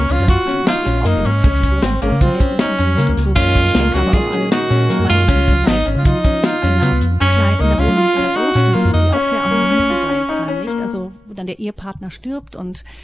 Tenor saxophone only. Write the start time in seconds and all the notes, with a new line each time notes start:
Already playing: C#4
0.11 F4
0.29 F#4
0.68 F4
1.07 D#4
1.25 C#4
1.84 C4
2.02 A#3
2.21 C4
2.60 C#4
3.36 F4
3.94 F#4
4.13 G#4
4.52 F#4
5.09 F4
5.66 D#4
5.98 F4
6.07 D#4
6.45 F4
7.21 C#4
7.60 D#4
7.79 F4
8.36 F#4
8.74 F4
8.93 D#4
9.13 C#4